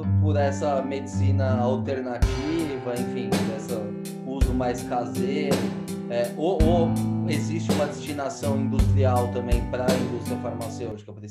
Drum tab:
CC |------|x-----|------|------|
HH |------|-xxxxx|xxxxxx|xxxxxx|
SD |------|---o--|---o--|---o--|
BD |------|o-----|o-----|o-----|

CC |------|
HH |xxxxxx|
SD |---o--|
BD |o-o---|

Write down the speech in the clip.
por essa medicina alternativa, enfim, dessa uso mais caseiro? É, ou, ou, existe uma destinação industrial também para a indústria farmacêutica